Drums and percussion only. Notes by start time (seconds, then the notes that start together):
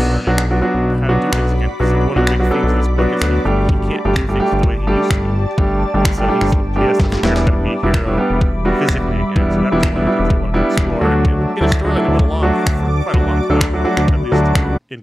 0.38 finger snap
1.33 finger snap
2.27 finger snap
3.22 finger snap
3.69 kick
4.16 finger snap, kick
4.63 kick
5.11 finger snap, kick
5.58 kick
6.05 finger snap, kick
6.41 finger snap
6.52 kick
7.00 kick, snare
7.12 snare
7.23 snare
7.36 snare
7.47 kick
7.94 finger snap, kick
8.41 kick
8.89 finger snap, kick
9.36 kick
9.83 finger snap, kick
10.30 kick
10.77 finger snap, kick
11.25 kick
11.72 finger snap, kick
12.19 kick
12.66 finger snap, kick
13.14 kick
13.61 finger snap, kick
13.97 finger snap
14.08 kick
14.55 finger snap, kick